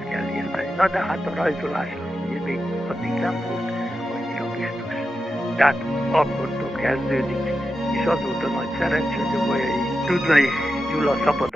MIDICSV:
0, 0, Header, 1, 5, 480
1, 0, Start_track
1, 0, Tempo, 947867
1, 18, Time_signature, 3, 2, 24, 8
1, 978, Tempo, 1030928
1, 1458, Tempo, 941915
1, 3378, Tempo, 1015228
1, 3858, Tempo, 923077
1, 5298, Tempo, 956938
1, 5789, End_track
2, 0, Start_track
2, 0, Title_t, "Violin section"
2, 0, Program_c, 0, 48
2, 12, Note_on_c, 0, 77, 59
2, 488, Note_off_c, 0, 77, 0
2, 490, Note_on_c, 0, 75, 56
2, 972, Note_off_c, 0, 75, 0
2, 972, Note_on_c, 0, 70, 59
2, 1455, Note_off_c, 0, 70, 0
2, 1456, Note_on_c, 0, 78, 64
2, 1929, Note_off_c, 0, 78, 0
2, 1936, Note_on_c, 0, 77, 57
2, 2422, Note_on_c, 0, 75, 65
2, 2424, Note_off_c, 0, 77, 0
2, 2900, Note_off_c, 0, 75, 0
2, 2903, Note_on_c, 0, 73, 69
2, 3376, Note_on_c, 0, 72, 81
2, 3377, Note_off_c, 0, 73, 0
2, 3847, Note_off_c, 0, 72, 0
2, 3865, Note_on_c, 0, 82, 76
2, 4339, Note_off_c, 0, 82, 0
2, 4347, Note_on_c, 0, 82, 84
2, 5044, Note_off_c, 0, 82, 0
2, 5059, Note_on_c, 0, 87, 79
2, 5299, Note_off_c, 0, 87, 0
2, 5301, Note_on_c, 0, 85, 73
2, 5779, Note_off_c, 0, 85, 0
2, 5789, End_track
3, 0, Start_track
3, 0, Title_t, "Violin section"
3, 0, Program_c, 1, 48
3, 19, Note_on_c, 1, 68, 35
3, 20, Note_off_c, 1, 68, 0
3, 20, Note_on_c, 1, 68, 39
3, 245, Note_off_c, 1, 68, 0
3, 262, Note_on_c, 1, 73, 38
3, 265, Note_on_c, 1, 65, 41
3, 501, Note_off_c, 1, 73, 0
3, 503, Note_off_c, 1, 65, 0
3, 503, Note_on_c, 1, 68, 33
3, 507, Note_off_c, 1, 68, 0
3, 507, Note_on_c, 1, 68, 37
3, 733, Note_on_c, 1, 73, 38
3, 734, Note_on_c, 1, 65, 36
3, 740, Note_off_c, 1, 68, 0
3, 971, Note_on_c, 1, 68, 40
3, 973, Note_off_c, 1, 68, 0
3, 973, Note_on_c, 1, 68, 34
3, 976, Note_off_c, 1, 65, 0
3, 976, Note_off_c, 1, 73, 0
3, 1197, Note_off_c, 1, 68, 0
3, 1212, Note_on_c, 1, 65, 33
3, 1213, Note_on_c, 1, 73, 36
3, 1454, Note_on_c, 1, 70, 43
3, 1455, Note_off_c, 1, 65, 0
3, 1456, Note_off_c, 1, 73, 0
3, 1456, Note_on_c, 1, 61, 40
3, 1683, Note_off_c, 1, 70, 0
3, 1684, Note_off_c, 1, 61, 0
3, 1702, Note_on_c, 1, 73, 39
3, 1703, Note_on_c, 1, 65, 43
3, 1940, Note_off_c, 1, 65, 0
3, 1940, Note_off_c, 1, 73, 0
3, 1947, Note_on_c, 1, 61, 39
3, 1948, Note_on_c, 1, 70, 46
3, 2182, Note_on_c, 1, 73, 39
3, 2184, Note_on_c, 1, 65, 41
3, 2186, Note_off_c, 1, 61, 0
3, 2187, Note_off_c, 1, 70, 0
3, 2426, Note_off_c, 1, 73, 0
3, 2427, Note_off_c, 1, 65, 0
3, 2433, Note_on_c, 1, 61, 43
3, 2433, Note_on_c, 1, 70, 39
3, 2653, Note_off_c, 1, 61, 0
3, 2653, Note_off_c, 1, 70, 0
3, 2671, Note_on_c, 1, 73, 41
3, 2674, Note_on_c, 1, 65, 39
3, 2903, Note_on_c, 1, 61, 44
3, 2904, Note_on_c, 1, 70, 48
3, 2905, Note_off_c, 1, 73, 0
3, 2906, Note_off_c, 1, 65, 0
3, 3121, Note_off_c, 1, 61, 0
3, 3122, Note_off_c, 1, 70, 0
3, 3142, Note_on_c, 1, 73, 44
3, 3145, Note_on_c, 1, 65, 46
3, 3379, Note_off_c, 1, 73, 0
3, 3381, Note_off_c, 1, 65, 0
3, 3382, Note_on_c, 1, 70, 46
3, 3383, Note_on_c, 1, 61, 43
3, 3618, Note_off_c, 1, 61, 0
3, 3618, Note_off_c, 1, 70, 0
3, 3619, Note_on_c, 1, 65, 43
3, 3619, Note_on_c, 1, 73, 45
3, 3855, Note_on_c, 1, 70, 45
3, 3856, Note_on_c, 1, 61, 44
3, 3859, Note_off_c, 1, 65, 0
3, 3859, Note_off_c, 1, 73, 0
3, 4087, Note_off_c, 1, 70, 0
3, 4088, Note_off_c, 1, 61, 0
3, 4111, Note_on_c, 1, 73, 43
3, 4113, Note_on_c, 1, 65, 42
3, 4345, Note_on_c, 1, 70, 49
3, 4347, Note_off_c, 1, 73, 0
3, 4348, Note_off_c, 1, 65, 0
3, 4348, Note_on_c, 1, 61, 49
3, 4565, Note_off_c, 1, 70, 0
3, 4567, Note_off_c, 1, 61, 0
3, 4584, Note_on_c, 1, 73, 51
3, 4585, Note_on_c, 1, 65, 46
3, 4820, Note_off_c, 1, 65, 0
3, 4820, Note_off_c, 1, 73, 0
3, 4822, Note_on_c, 1, 70, 45
3, 4823, Note_on_c, 1, 61, 50
3, 5059, Note_off_c, 1, 61, 0
3, 5059, Note_off_c, 1, 70, 0
3, 5064, Note_on_c, 1, 73, 44
3, 5065, Note_on_c, 1, 65, 46
3, 5301, Note_on_c, 1, 61, 48
3, 5302, Note_off_c, 1, 65, 0
3, 5302, Note_off_c, 1, 73, 0
3, 5305, Note_on_c, 1, 70, 47
3, 5521, Note_off_c, 1, 61, 0
3, 5523, Note_off_c, 1, 70, 0
3, 5543, Note_on_c, 1, 65, 44
3, 5544, Note_on_c, 1, 73, 45
3, 5781, Note_off_c, 1, 65, 0
3, 5782, Note_off_c, 1, 73, 0
3, 5789, End_track
4, 0, Start_track
4, 0, Title_t, "Viola section"
4, 0, Program_c, 2, 48
4, 22, Note_on_c, 2, 56, 41
4, 26, Note_on_c, 2, 61, 44
4, 246, Note_off_c, 2, 56, 0
4, 248, Note_off_c, 2, 61, 0
4, 263, Note_on_c, 2, 56, 35
4, 264, Note_on_c, 2, 53, 39
4, 490, Note_off_c, 2, 56, 0
4, 492, Note_on_c, 2, 61, 38
4, 496, Note_on_c, 2, 56, 37
4, 502, Note_off_c, 2, 53, 0
4, 726, Note_off_c, 2, 56, 0
4, 732, Note_on_c, 2, 56, 38
4, 733, Note_off_c, 2, 61, 0
4, 735, Note_on_c, 2, 53, 36
4, 970, Note_off_c, 2, 56, 0
4, 975, Note_on_c, 2, 61, 36
4, 976, Note_off_c, 2, 53, 0
4, 976, Note_on_c, 2, 56, 37
4, 1198, Note_off_c, 2, 56, 0
4, 1198, Note_off_c, 2, 61, 0
4, 1214, Note_on_c, 2, 56, 43
4, 1215, Note_on_c, 2, 53, 42
4, 1456, Note_on_c, 2, 58, 49
4, 1456, Note_on_c, 2, 61, 45
4, 1457, Note_off_c, 2, 53, 0
4, 1457, Note_off_c, 2, 56, 0
4, 1684, Note_off_c, 2, 58, 0
4, 1684, Note_off_c, 2, 61, 0
4, 1704, Note_on_c, 2, 53, 41
4, 1706, Note_on_c, 2, 58, 40
4, 1931, Note_off_c, 2, 58, 0
4, 1937, Note_on_c, 2, 58, 42
4, 1937, Note_on_c, 2, 61, 38
4, 1941, Note_off_c, 2, 53, 0
4, 2171, Note_off_c, 2, 58, 0
4, 2177, Note_on_c, 2, 58, 40
4, 2178, Note_on_c, 2, 53, 40
4, 2181, Note_off_c, 2, 61, 0
4, 2418, Note_off_c, 2, 58, 0
4, 2420, Note_on_c, 2, 61, 45
4, 2424, Note_off_c, 2, 53, 0
4, 2424, Note_on_c, 2, 58, 37
4, 2646, Note_off_c, 2, 61, 0
4, 2648, Note_off_c, 2, 58, 0
4, 2665, Note_on_c, 2, 58, 42
4, 2667, Note_on_c, 2, 53, 43
4, 2898, Note_off_c, 2, 58, 0
4, 2903, Note_off_c, 2, 53, 0
4, 2904, Note_on_c, 2, 61, 54
4, 2905, Note_on_c, 2, 58, 49
4, 3121, Note_off_c, 2, 61, 0
4, 3122, Note_off_c, 2, 58, 0
4, 3141, Note_on_c, 2, 58, 43
4, 3142, Note_on_c, 2, 53, 43
4, 3377, Note_off_c, 2, 58, 0
4, 3380, Note_off_c, 2, 53, 0
4, 3383, Note_on_c, 2, 58, 51
4, 3384, Note_on_c, 2, 61, 49
4, 3612, Note_off_c, 2, 58, 0
4, 3615, Note_on_c, 2, 53, 43
4, 3617, Note_on_c, 2, 58, 44
4, 3619, Note_off_c, 2, 61, 0
4, 3850, Note_off_c, 2, 58, 0
4, 3856, Note_on_c, 2, 58, 44
4, 3856, Note_on_c, 2, 61, 43
4, 3857, Note_off_c, 2, 53, 0
4, 4087, Note_off_c, 2, 58, 0
4, 4087, Note_off_c, 2, 61, 0
4, 4112, Note_on_c, 2, 53, 50
4, 4112, Note_on_c, 2, 58, 45
4, 4344, Note_off_c, 2, 58, 0
4, 4348, Note_off_c, 2, 53, 0
4, 4349, Note_on_c, 2, 61, 56
4, 4350, Note_on_c, 2, 58, 55
4, 4567, Note_off_c, 2, 61, 0
4, 4568, Note_off_c, 2, 58, 0
4, 4589, Note_on_c, 2, 53, 50
4, 4593, Note_on_c, 2, 58, 49
4, 4817, Note_off_c, 2, 58, 0
4, 4822, Note_off_c, 2, 53, 0
4, 4823, Note_on_c, 2, 58, 47
4, 4825, Note_on_c, 2, 61, 51
4, 5057, Note_off_c, 2, 58, 0
4, 5061, Note_off_c, 2, 61, 0
4, 5063, Note_on_c, 2, 58, 42
4, 5065, Note_on_c, 2, 53, 52
4, 5299, Note_off_c, 2, 58, 0
4, 5302, Note_off_c, 2, 53, 0
4, 5304, Note_on_c, 2, 61, 45
4, 5305, Note_on_c, 2, 58, 44
4, 5522, Note_off_c, 2, 61, 0
4, 5523, Note_off_c, 2, 58, 0
4, 5538, Note_on_c, 2, 53, 51
4, 5538, Note_on_c, 2, 58, 44
4, 5779, Note_off_c, 2, 53, 0
4, 5779, Note_off_c, 2, 58, 0
4, 5789, End_track
5, 0, Start_track
5, 0, Title_t, "Cello section"
5, 0, Program_c, 3, 48
5, 11, Note_on_c, 3, 41, 46
5, 441, Note_off_c, 3, 41, 0
5, 497, Note_on_c, 3, 41, 50
5, 918, Note_off_c, 3, 41, 0
5, 978, Note_on_c, 3, 41, 43
5, 1402, Note_off_c, 3, 41, 0
5, 1458, Note_on_c, 3, 46, 54
5, 1883, Note_off_c, 3, 46, 0
5, 1939, Note_on_c, 3, 46, 56
5, 2368, Note_off_c, 3, 46, 0
5, 2426, Note_on_c, 3, 46, 53
5, 2847, Note_off_c, 3, 46, 0
5, 2906, Note_on_c, 3, 37, 59
5, 3321, Note_off_c, 3, 37, 0
5, 3375, Note_on_c, 3, 37, 58
5, 3801, Note_off_c, 3, 37, 0
5, 3858, Note_on_c, 3, 37, 53
5, 4289, Note_off_c, 3, 37, 0
5, 4345, Note_on_c, 3, 37, 65
5, 4763, Note_off_c, 3, 37, 0
5, 4816, Note_on_c, 3, 37, 61
5, 5240, Note_off_c, 3, 37, 0
5, 5298, Note_on_c, 3, 37, 58
5, 5721, Note_off_c, 3, 37, 0
5, 5789, End_track
0, 0, End_of_file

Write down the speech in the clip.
kell érteni. Na de hát a rajzolás az ugye még addig nem volt annyira biztos. De hát akkortól kezdődik, és azóta nagy szerencsé, hogy a Bajai Rudlai Gyula Szabad